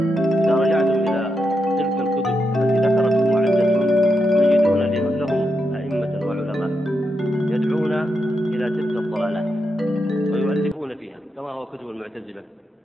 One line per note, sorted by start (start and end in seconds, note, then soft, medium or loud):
0.00 1.02 E3 medium
0.00 0.26 G3 soft
0.00 0.16 E4 medium
0.00 0.16 C#5 medium
0.17 0.41 C#4 soft
0.17 0.24 G4 medium
0.17 0.24 E5 medium
0.24 0.33 G4 soft
0.24 0.31 E5 medium
0.31 0.56 G3 soft
0.31 0.41 G4 soft
0.31 0.38 E5 medium
0.38 0.49 G4 soft
0.38 0.44 E5 medium
0.44 0.71 C#4 medium
0.44 0.51 E5 medium
0.49 0.56 G4 soft
0.49 0.57 E5 medium
0.56 0.64 G4 soft
0.56 0.65 E5 medium
0.62 0.86 G3 soft
0.62 0.72 G4 soft
0.62 0.73 E5 medium
0.72 0.79 G4 soft
0.72 0.80 E5 medium
0.77 1.01 C#4 medium
0.77 0.88 G4 soft
0.77 0.87 E5 medium
0.87 0.95 G4 soft
0.87 0.95 E5 medium
0.93 1.16 G3 soft
0.93 1.02 G4 soft
0.93 1.02 E5 medium
1.07 1.30 C#4 soft
1.07 1.35 C#5 medium
1.07 1.35 A5 medium
1.22 1.45 G3 soft
1.37 1.60 C#4 soft
1.37 1.44 B4 medium
1.37 1.44 G5 medium
1.44 1.50 B4 soft
1.44 1.51 G5 medium
1.50 1.76 G3 soft
1.50 1.57 B4 soft
1.50 1.57 G5 medium
1.57 1.64 B4 soft
1.57 1.64 G5 medium
1.64 1.90 C#4 medium
1.64 1.71 B4 soft
1.64 1.71 G5 medium
1.71 1.78 B4 soft
1.71 1.77 G5 soft
1.77 1.85 B4 soft
1.77 1.84 G5 medium
1.82 2.05 G3 soft
1.82 1.91 B4 soft
1.82 1.92 G5 medium
1.91 1.99 B4 soft
1.91 1.99 G5 medium
1.97 2.20 C#4 soft
1.97 2.06 B4 soft
1.97 2.06 G5 soft
2.06 2.12 B4 soft
2.06 2.12 G5 medium
2.11 2.25 G3 soft
2.11 2.22 B4 soft
2.11 2.22 G5 medium
2.25 3.41 B2 medium
2.25 2.53 A4 medium
2.25 2.53 F#5 medium
2.40 2.64 A3 soft
2.54 2.78 C#4 soft
2.54 2.62 G4 medium
2.54 2.61 E5 medium
2.61 2.70 G4 soft
2.61 2.69 E5 medium
2.69 2.94 F#3 soft
2.69 2.78 G4 medium
2.69 2.76 E5 medium
2.76 2.85 G4 soft
2.76 2.83 E5 medium
2.83 3.09 A3 medium
2.83 2.93 G4 medium
2.83 2.90 E5 medium
2.90 3.00 G4 soft
2.90 2.98 E5 medium
2.98 3.24 F#3 soft
2.98 3.07 G4 medium
2.98 3.05 E5 medium
3.05 3.15 G4 soft
3.05 3.11 E5 medium
3.11 3.22 G4 medium
3.11 3.19 E5 medium
3.17 3.40 C#4 soft
3.17 3.26 E5 medium
3.22 3.29 G4 soft
3.22 3.33 E5 medium
3.29 3.54 A3 soft
3.29 3.37 G4 soft
3.33 3.42 E5 medium
3.37 3.41 G4 medium
3.47 3.70 F#3 soft
3.47 3.56 F#4 medium
3.47 3.53 D5 medium
3.53 3.65 F#4 soft
3.53 3.61 D5 medium
3.61 3.85 A3 soft
3.61 3.73 F#4 medium
3.61 3.68 D5 medium
3.68 3.75 D5 medium
3.73 3.99 C#4 soft
3.73 3.81 F#4 medium
3.73 3.82 D5 medium
3.81 3.89 F#4 soft
3.81 3.89 D5 medium
3.89 4.15 F#3 soft
3.89 3.98 F#4 soft
3.89 3.97 D5 medium
3.97 4.06 F#4 medium
3.97 4.03 D5 medium
4.03 4.30 A3 soft
4.03 4.13 F#4 soft
4.03 4.11 D5 medium
4.11 4.21 F#4 soft
4.11 4.17 D5 medium
4.17 4.44 F#3 soft
4.17 4.24 D5 medium
4.21 4.29 F#4 medium
4.21 4.32 D5 medium
4.29 4.37 F#4 medium
4.29 4.38 D5 medium
4.35 4.59 C#4 soft
4.35 4.44 F#4 soft
4.35 4.46 D5 medium
4.44 4.52 F#4 medium
4.44 4.52 D5 medium
4.51 4.65 A3 soft
4.51 4.62 F#4 medium
4.51 4.59 D5 medium
4.59 4.62 D5 medium
4.65 5.87 G2 medium
4.65 4.95 D4 medium
4.65 4.95 B4 medium
4.81 5.06 F#3 soft
4.96 5.22 B3 soft
4.96 5.27 C4 soft
4.96 5.27 A4 medium
5.12 5.38 D3 soft
5.28 5.54 F#3 soft
5.28 5.87 G4 medium
5.28 5.88 E5 medium
5.45 5.69 D3 soft
5.59 5.84 B3 soft
5.74 5.99 F#3 soft
5.90 6.15 D3 soft
5.90 6.20 F#4 soft
5.90 6.20 D5 medium
6.05 6.30 F#3 soft
6.21 6.47 B3 soft
6.21 6.51 D4 soft
6.21 6.52 B4 medium
6.37 6.62 D3 soft
6.54 6.79 F#3 soft
6.54 6.84 C4 soft
6.54 6.85 A4 medium
6.70 6.95 D3 soft
6.86 7.17 B3 soft
6.86 7.17 G4 medium
7.03 7.19 F#3 soft
7.19 8.44 D3 soft
7.19 7.27 A3 soft
7.19 7.26 F#4 medium
7.26 7.34 A3 soft
7.26 7.33 F#4 medium
7.33 7.60 E3 soft
7.33 7.43 A3 soft
7.33 7.40 F#4 medium
7.40 7.51 A3 soft
7.40 7.48 F#4 soft
7.48 7.55 F#4 medium
7.52 7.77 A3 soft
7.52 7.64 F#4 soft
7.64 7.92 E3 soft
7.64 7.70 F#4 medium
7.70 7.78 F#4 soft
7.78 7.85 F#4 medium
7.83 8.08 A3 soft
7.83 7.93 F#4 medium
7.93 8.01 F#4 soft
7.99 8.24 E3 soft
7.99 8.08 F#4 soft
8.08 8.16 F#4 medium
8.15 8.41 A3 soft
8.15 8.23 F#4 soft
8.23 8.30 F#4 soft
8.30 8.57 E3 soft
8.30 8.38 F#4 soft
8.38 8.45 F#4 soft
8.45 8.74 A3 soft
8.45 8.53 F#4 soft
8.53 8.60 F#4 soft
8.60 8.67 F#4 soft
8.64 8.91 E3 soft
8.64 8.75 F#4 medium
8.75 8.82 F#4 soft
8.81 9.08 A3 soft
8.81 8.90 F#4 soft
8.90 8.97 F#4 soft
8.97 9.25 E3 soft
8.97 9.05 F#4 medium
9.05 9.11 F#4 soft
9.16 9.41 A3 soft
9.16 9.77 D5 medium
9.31 9.57 E3 soft
9.47 9.73 A3 soft
9.63 9.78 E3 soft
9.79 9.89 E3 soft
9.79 9.87 G3 soft
9.79 9.87 D4 soft
9.79 10.09 B4 medium
9.87 9.98 E3 soft
9.87 9.96 G3 soft
9.87 9.96 D4 soft
9.96 10.07 E3 soft
9.96 10.04 G3 soft
9.96 10.05 D4 soft
10.04 10.16 E3 soft
10.04 10.12 G3 soft
10.04 10.13 D4 soft
10.10 10.20 G3 soft
10.10 10.21 D4 soft
10.10 10.18 A4 medium
10.16 10.24 E3 soft
10.16 10.27 G3 soft
10.16 10.26 A4 soft
10.21 10.33 E3 soft
10.21 10.29 D4 soft
10.26 10.35 G3 soft
10.26 10.37 D4 soft
10.26 10.34 A4 medium
10.33 10.43 E3 soft
10.33 10.43 G3 soft
10.33 10.44 D4 soft
10.33 10.41 A4 soft
10.41 10.53 E3 soft
10.41 10.51 G3 soft
10.41 10.52 D4 soft
10.41 10.49 A4 medium
10.49 10.62 E3 soft
10.49 10.58 G3 soft
10.49 10.59 D4 soft
10.49 10.56 A4 soft
10.56 10.65 G3 soft
10.56 10.68 D4 soft
10.56 10.63 A4 medium
10.62 10.72 E3 soft
10.62 10.72 G3 soft
10.62 10.72 A4 soft
10.68 10.72 D4 soft